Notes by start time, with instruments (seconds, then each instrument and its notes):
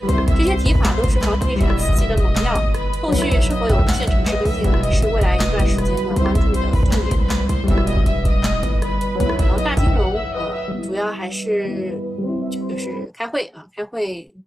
Already playing: grand piano G3 B3 E4
0.03 grand piano G3
0.08 808-style bass C2, grand piano C4, violin section C5 C6, closed hi-hat
0.13 grand piano E4
0.18 cross-stick
0.28 808-style bass C2, violin section E5 E6, kick, closed hi-hat
0.47 violin section C5 C6, closed hi-hat
0.65 808-style bass C2, violin section B4 B5, kick, open hi-hat
0.75 808-style bass C2, kick
0.84 snare, clap, closed hi-hat
0.94 violin section C5 C6
1.04 808-style bass C2, kick, closed hi-hat
1.13 violin section B4 B5
1.22 cross-stick, snare, clap, closed hi-hat
1.41 808-style bass C2, violin section C5 C6, closed hi-hat
1.56 grand piano G3
1.60 808-style bass E1, brass ensemble B2 E3 G3, grand piano B3, violin section E5 E6, kick, closed hi-hat
1.66 grand piano E4, cross-stick
1.80 violin section D#5 D#6, closed hi-hat
1.89 808-style bass E1, kick
1.98 808-style bass E1, violin section E5 E6, closed hi-hat
2.17 808-style bass E1, violin section D#5 D#6, kick, closed hi-hat
2.36 snare, clap, closed hi-hat
2.46 808-style bass D#1
2.55 808-style bass G1, kick, closed hi-hat
2.75 violin section B4 B5, cross-stick, closed hi-hat
2.94 closed hi-hat
3.08 grand piano F#3
3.12 808-style bass B1, grand piano B3, violin section B4 B5, closed hi-hat
3.18 grand piano E4, cross-stick
3.31 808-style bass B1, violin section E5 E6, kick, closed hi-hat
3.51 violin section D#5 D#6, closed hi-hat
3.69 808-style bass F#2, violin section E5 E6, grand piano G5, kick, closed hi-hat
3.79 808-style bass B1, kick
3.88 violin section F#5 F#6, grand piano F#5, snare, clap, closed hi-hat
3.93 closed hi-hat
3.98 closed hi-hat
4.03 closed hi-hat
4.07 808-style bass B1, grand piano E5, violin section E5 E6, kick, closed hi-hat
4.26 grand piano B4, violin section D#5 D#6, snare, clap, closed hi-hat
4.45 808-style bass B1, violin section E5 E6, open hi-hat
4.60 grand piano G3, violin section E5
4.64 808-style bass E1, brass ensemble B2 E3 G3, analog synth pad G3 E4 B4, grand piano B3, violin section E6, kick, closed hi-hat
4.70 grand piano E4, cross-stick
4.83 violin section D#5 D#6, closed hi-hat
4.93 808-style bass E1, kick
5.02 808-style bass G1, violin section E5 E6, closed hi-hat
5.21 808-style bass E1, violin section D#5 D#6, kick, closed hi-hat
5.40 snare, clap, closed hi-hat
5.57 808-style bass E1, grand piano G3 B3, kick, closed hi-hat
5.62 grand piano E4
5.78 violin section B4 B5, cross-stick, closed hi-hat
5.88 808-style bass G1
5.97 closed hi-hat
6.11 grand piano G3
6.16 808-style bass C2, grand piano C4, analog synth pad C5, violin section C5 C6, closed hi-hat
6.21 grand piano E4
6.26 cross-stick
6.35 808-style bass C2, violin section E5 E6, kick, closed hi-hat
6.54 violin section C5 C6, closed hi-hat
6.73 808-style bass C2, violin section B4 B5, kick, open hi-hat
6.83 808-style bass C2, kick
6.92 snare, clap, closed hi-hat
7.02 violin section C5 C6
7.11 808-style bass C2, kick, closed hi-hat
7.21 violin section B4 B5
7.30 cross-stick, snare, clap, closed hi-hat
7.49 808-style bass C2, violin section C5 C6, closed hi-hat
7.64 grand piano G3
7.68 808-style bass E1, brass ensemble B2 E3 G3, analog synth pad G3 E4 B4, grand piano B3, violin section E5 E6, kick, closed hi-hat
7.74 grand piano E4, cross-stick
7.87 violin section D#5 D#6, closed hi-hat
7.97 808-style bass E1, kick
8.06 808-style bass E1, violin section E5 E6, closed hi-hat
8.25 808-style bass E1, violin section D#5 D#6, kick, closed hi-hat
8.44 snare, clap, closed hi-hat
8.54 808-style bass D#1
8.63 808-style bass G1, kick, closed hi-hat
8.82 violin section B4 B5, cross-stick, closed hi-hat
9.01 closed hi-hat
9.15 grand piano F#3
9.20 808-style bass B1, analog synth pad F#3 E4, grand piano B3, violin section B4 B5, closed hi-hat
9.26 grand piano E4, cross-stick
9.39 808-style bass B1, violin section E5 E6, kick, closed hi-hat
9.58 violin section D#5 D#6, closed hi-hat
9.77 808-style bass F#2, violin section E5 E6, grand piano G5, kick, closed hi-hat
9.86 808-style bass B1, kick
9.96 violin section F#5 F#6, grand piano F#5
10.15 grand piano E5, violin section E5 E6
10.34 grand piano B4, violin section D#5 D#6
10.53 violin section E5 E6
10.68 grand piano G3, violin section E5
10.72 analog synth pad G3 E4 B4, violin section E6
10.78 grand piano E4
10.91 violin section D#5 D#6
11.10 violin section E5 E6
11.29 violin section D#5 D#6
11.65 grand piano G3 B3
11.70 grand piano E4
11.86 violin section B4 B5
12.18 grand piano G3
12.23 grand piano C4, analog synth pad C5, violin section C5 C6
12.28 grand piano E4
12.43 violin section E5 E6
12.62 violin section C5 C6
12.80 violin section B4 B5